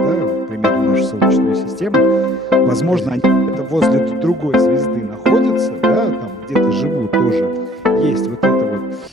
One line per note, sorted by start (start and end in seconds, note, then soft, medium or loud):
0.00 0.43 G3 medium
0.00 0.43 C4 medium
0.00 0.43 E4 medium
0.00 0.43 C5 loud
0.64 1.05 G3 loud
0.64 1.05 C4 medium
0.64 1.05 E4 medium
0.64 1.05 C5 loud
1.22 1.73 G3 medium
1.22 1.73 C4 medium
1.22 1.73 E4 medium
1.22 1.73 A4 loud
1.94 2.35 G3 medium
1.94 2.35 C4 medium
1.94 2.35 E4 medium
1.94 2.35 C5 loud
2.52 3.03 G3 medium
2.52 3.03 C4 medium
2.52 3.03 E4 medium
2.52 3.03 C5 medium
3.24 3.65 G3 medium
3.24 3.65 C4 medium
3.24 3.65 E4 medium
3.24 3.65 C5 loud
3.82 4.32 A3 medium
3.82 4.33 C4 medium
3.82 4.33 F4 medium
3.82 4.33 C5 medium
4.54 5.05 A3 medium
4.54 5.05 C4 medium
4.54 5.05 F4 medium
4.54 5.05 C5 medium
5.26 5.66 A3 loud
5.26 5.67 C4 medium
5.26 5.67 F4 medium
5.26 5.67 C5 loud
5.83 6.12 A3 medium
5.83 6.12 C4 medium
5.83 6.12 F4 medium
5.83 6.12 C5 loud
6.55 6.96 G3 medium
6.55 6.96 B3 medium
6.55 6.96 E4 medium
6.55 6.96 B4 loud
7.13 7.64 G3 medium
7.13 7.64 B3 medium
7.13 7.64 E4 medium
7.13 7.64 B4 medium
7.85 8.26 G3 medium
7.85 8.26 B3 medium
7.85 8.26 E4 medium
7.85 8.26 A4 loud
8.43 8.94 G3 medium
8.43 8.94 C4 medium
8.43 8.94 E4 medium
8.43 8.94 C5 medium